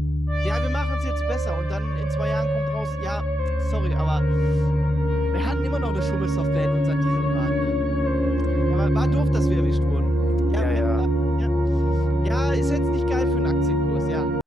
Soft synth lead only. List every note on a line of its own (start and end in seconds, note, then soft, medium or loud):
0.27 1.33 D5 loud
1.32 1.85 C5 loud
1.84 3.40 C#5 loud
3.39 3.90 C5 medium
3.91 4.90 A#4 medium
4.94 6.00 A#4 loud
5.98 8.08 C#5 loud
8.06 9.60 C5 medium